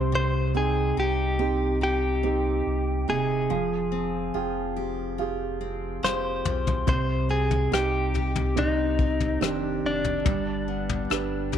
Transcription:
0.00 0.93 C2 medium
0.00 0.11 C3 medium
0.00 3.04 C3 medium
0.00 1.39 G4 medium
0.00 0.14 C5 medium
0.12 3.49 C3 medium
0.12 0.53 C5 medium
0.54 2.23 C4 soft
0.54 1.36 C4 soft
0.54 1.36 D#4 soft
0.54 0.99 G#4 medium
0.54 1.37 G5 soft
0.97 2.62 C2 medium
0.97 1.80 D#4 medium
0.97 1.78 G4 medium
1.39 2.21 C4 soft
1.39 2.21 D#4 soft
1.39 3.53 G4 medium
1.39 2.21 G4 soft
1.81 3.07 D#4 soft
1.81 3.09 G4 medium
2.23 3.91 C4 soft
2.23 3.05 C4 soft
2.23 3.06 D#4 soft
2.23 3.06 G4 soft
2.66 3.05 C2 medium
3.08 3.47 D#1 medium
3.08 3.49 C3 medium
3.08 3.58 D#4 soft
3.08 4.74 G#4 medium
3.50 4.31 F1 loud
3.50 6.87 F3 medium
3.50 6.84 F3 medium
3.92 5.60 C4 soft
4.34 5.99 F1 medium
4.34 5.17 F4 soft
4.34 5.17 G#4 soft
4.34 5.17 G5 soft
4.76 6.02 G4 soft
5.18 6.44 F4 soft
5.18 6.01 F4 soft
5.18 6.01 G4 soft
5.18 6.02 G#4 soft
5.61 7.29 C4 soft
6.03 6.42 F1 medium
6.03 6.85 F4 soft
6.03 8.14 G4 medium
6.03 6.86 G4 soft
6.03 6.86 G#4 soft
6.03 6.88 C5 medium
6.03 snare soft
6.45 6.85 B1 medium
6.45 6.96 F4 soft
6.45 mid tom medium
6.67 floor tom medium
6.87 7.68 C2 loud
6.87 10.21 C3 medium
6.87 10.25 C3 medium
6.87 7.30 C5 medium
6.87 kick medium
6.87 floor tom medium
7.29 8.98 C4 soft
7.29 7.74 G#4 medium
7.51 floor tom medium
7.71 9.37 C2 loud
7.71 8.54 C4 soft
7.71 8.54 D#4 soft
7.71 8.56 D#4 medium
7.71 8.54 G4 soft
7.71 8.60 G4 medium
7.71 cross-stick medium
8.14 9.41 G4 soft
8.14 floor tom soft
8.36 floor tom medium
8.56 9.38 C4 soft
8.56 9.39 D#4 soft
8.56 9.84 D#4 soft
8.56 9.44 D#4 medium
8.56 9.39 G4 soft
8.56 floor tom soft
8.99 10.34 C4 soft
8.99 kick medium
9.20 floor tom medium
9.41 9.80 F1 medium
9.41 10.23 D#3 soft
9.41 10.23 C4 soft
9.41 9.86 D4 medium
9.41 11.52 G4 medium
9.41 10.23 G4 soft
9.41 cross-stick medium
9.83 10.23 F1 medium
9.83 11.50 D4 medium
10.04 floor tom soft
10.25 11.06 G1 loud
10.25 11.57 G2 medium
10.25 11.57 G3 medium
10.25 kick medium
10.25 floor tom medium
10.68 11.57 B3 soft
10.89 floor tom medium
11.10 11.57 G1 medium
11.10 11.57 D4 medium
11.10 11.57 D4 soft
11.10 11.57 G4 soft
11.10 11.57 B4 soft
11.10 cross-stick medium
11.52 11.57 G4 medium
11.52 floor tom soft

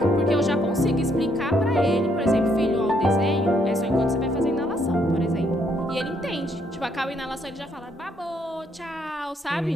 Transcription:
0.01 0.36 G2 medium
0.01 0.73 D4 medium
0.01 0.27 F4 medium
0.01 0.27 A#4 medium
0.28 0.40 F4 medium
0.28 0.74 A#4 medium
0.28 0.74 D5 medium
0.41 0.67 G3 soft
0.41 0.67 A#3 soft
0.41 0.67 F4 medium
0.77 1.09 C2 medium
0.77 1.09 E3 medium
1.14 1.40 A#3 soft
1.14 1.40 C4 soft
1.14 1.40 E4 soft
1.51 1.83 G2 medium
1.51 1.74 A#4 medium
1.51 1.57 E5 medium
1.76 2.22 A#4 medium
1.76 2.22 D5 medium
1.76 2.27 F5 medium
1.87 2.13 G3 soft
1.87 2.14 A#3 soft
1.87 2.14 F4 medium
2.25 2.59 A1 medium
2.25 2.59 A2 medium
2.25 2.61 G4 medium
2.25 3.01 C5 medium
2.25 2.62 E5 medium
2.62 2.91 A3 soft
2.62 2.91 C4 soft
2.62 2.91 G4 soft
2.89 3.03 A5 medium
3.03 3.40 G2 medium
3.03 3.40 G3 medium
3.03 3.46 A#4 medium
3.03 3.46 D5 medium
3.03 3.44 G5 medium
3.45 3.77 G3 soft
3.45 3.77 A#3 soft
3.45 3.77 F4 soft
3.45 3.89 A#4 soft
3.45 3.89 D5 medium
3.45 3.93 F5 medium
3.89 4.32 C2 medium
3.89 4.70 E5 medium
3.94 4.89 G4 soft
3.94 4.89 A#4 soft
4.38 4.74 A#3 soft
4.38 4.75 C4 soft
4.38 4.75 E4 medium
4.78 8.91 F2 soft
4.87 8.99 F3 soft
4.94 9.07 A3 soft
4.94 9.02 F5 medium
5.03 9.10 E3 medium
5.43 9.10 G4 soft
5.51 9.10 C5 soft
5.59 9.10 E5 soft
5.68 9.10 G5 soft
5.78 9.10 C6 soft
5.89 9.10 E6 soft
6.00 9.10 G6 soft

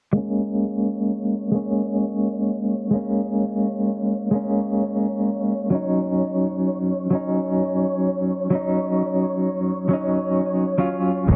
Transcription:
0.13 1.49 G#3 medium
0.13 1.50 A#3 medium
0.13 11.36 C#5 medium
0.17 1.51 C#4 medium
1.52 2.88 G#3 medium
1.52 2.89 A#3 medium
1.56 2.90 C#4 medium
2.91 4.27 G#3 medium
2.91 4.29 A#3 medium
2.95 4.30 C#4 medium
4.31 5.67 G#3 medium
4.31 5.68 A#3 medium
4.35 5.69 C#4 medium
5.70 7.07 F#3 medium
5.70 7.08 C#4 medium
5.75 7.09 D#4 medium
7.10 8.46 F#3 medium
7.10 8.48 C#4 medium
7.15 8.49 D#4 medium
8.50 9.86 F#3 medium
8.50 9.87 C#4 medium
8.55 9.89 D#4 medium
9.89 10.74 F#3 medium
9.89 10.75 C#4 medium
9.93 10.76 D#4 medium
10.78 11.26 F#3 medium
10.78 11.26 C#4 medium
10.78 11.27 F4 loud
11.28 11.36 A#1 medium
11.28 11.36 G#3 medium
11.28 11.36 A#3 medium
11.28 kick loud
11.28 closed hi-hat medium

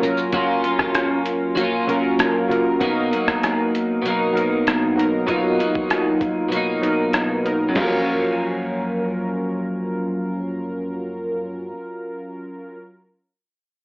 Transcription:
0.00 0.27 F1 medium
0.00 0.32 F#3 medium
0.00 0.33 F#3 medium
0.00 0.33 A#3 medium
0.00 0.02 C#4 medium
0.00 0.33 C#4 medium
0.00 0.25 C#4 medium
0.00 0.02 F4 medium
0.00 0.34 F4 medium
0.00 0.26 F4 medium
0.00 0.03 A#4 medium
0.00 0.26 A#4 medium
0.00 closed hi-hat soft
0.00 shaker soft
0.17 shaker soft
0.33 1.53 F#1 loud
0.33 0.64 F#3 medium
0.33 1.28 F#3 medium
0.33 0.64 A#3 medium
0.33 1.28 C#4 medium
0.33 0.64 C#4 medium
0.33 1.29 F4 medium
0.33 0.62 F4 medium
0.33 1.29 A#4 medium
0.33 kick loud
0.33 closed hi-hat medium
0.64 1.58 A#3 soft
0.64 1.57 C#4 soft
0.64 1.57 F4 medium
0.64 closed hi-hat soft
0.79 kick medium
0.79 cross-stick medium
0.95 cross-stick medium
0.95 closed hi-hat medium
1.26 closed hi-hat medium
1.55 1.81 A#1 medium
1.55 2.81 F#3 medium
1.55 2.82 A#3 medium
1.55 closed hi-hat medium
1.61 2.83 C#4 medium
1.61 2.84 F4 medium
1.87 2.12 F1 loud
1.87 2.35 F#3 medium
1.87 2.35 C#4 medium
1.87 2.36 F4 medium
1.87 2.36 A#4 medium
1.87 closed hi-hat soft
2.19 2.43 F#1 medium
2.19 cross-stick medium
2.19 closed hi-hat medium
2.48 2.74 F#1 medium
2.48 2.72 F#3 medium
2.48 2.73 C#4 medium
2.48 2.73 F4 medium
2.48 2.74 A#4 medium
2.48 closed hi-hat soft
2.79 3.12 B2 medium
2.79 3.75 F#3 medium
2.79 3.12 F#3 medium
2.79 3.12 A#3 medium
2.79 3.75 B3 medium
2.79 3.75 D#4 medium
2.79 3.76 A#4 medium
2.79 kick loud
2.79 closed hi-hat medium
2.83 3.10 D#4 medium
3.11 4.05 F#3 soft
3.11 4.05 A#3 medium
3.11 4.04 D#4 soft
3.11 closed hi-hat soft
3.28 kick medium
3.28 cross-stick medium
3.43 cross-stick medium
3.43 closed hi-hat medium
3.75 closed hi-hat medium
4.02 5.26 B2 medium
4.02 5.27 F#3 medium
4.02 closed hi-hat medium
4.07 5.29 A#3 medium
4.07 5.28 D#4 medium
4.33 4.81 F#3 medium
4.33 4.82 B3 medium
4.33 4.82 D#4 medium
4.33 4.83 A#4 medium
4.37 closed hi-hat soft
4.67 cross-stick medium
4.67 closed hi-hat medium
4.96 5.20 F#3 medium
4.96 5.21 B3 medium
4.96 5.21 D#4 medium
4.96 5.21 A#4 medium
4.96 closed hi-hat soft
5.26 5.58 B2 medium
5.26 6.22 F#3 medium
5.26 5.59 F#3 medium
5.26 5.58 A#3 medium
5.26 6.23 B3 medium
5.26 6.23 D#4 medium
5.26 5.56 D#4 medium
5.26 6.24 F4 medium
5.26 kick loud
5.26 closed hi-hat medium
5.58 6.51 F#3 soft
5.58 6.54 A#3 soft
5.58 6.51 D#4 soft
5.58 closed hi-hat soft
5.75 kick medium
5.90 cross-stick medium
5.90 closed hi-hat medium
6.21 kick medium
6.21 closed hi-hat soft
6.49 7.74 B2 medium
6.49 7.76 F#3 medium
6.49 closed hi-hat medium
6.54 7.82 A#3 medium
6.54 7.78 D#4 medium
6.82 7.30 F#3 medium
6.82 7.30 B3 medium
6.82 7.30 D#4 medium
6.82 7.31 A#4 medium
6.82 closed hi-hat soft
7.13 cross-stick medium
7.13 closed hi-hat medium
7.44 7.68 F#3 medium
7.44 7.68 B3 medium
7.44 7.69 D#4 medium
7.44 7.69 A#4 medium
7.44 closed hi-hat soft
7.69 11.70 F#2 medium
7.69 11.67 F#3 medium
7.74 11.74 F3 medium
7.74 11.69 C#4 medium
7.74 11.70 F4 medium
7.74 kick medium
7.74 snare medium
7.74 crash medium
7.81 11.77 A#3 medium
7.81 11.72 A#4 medium
7.88 11.80 C#4 medium

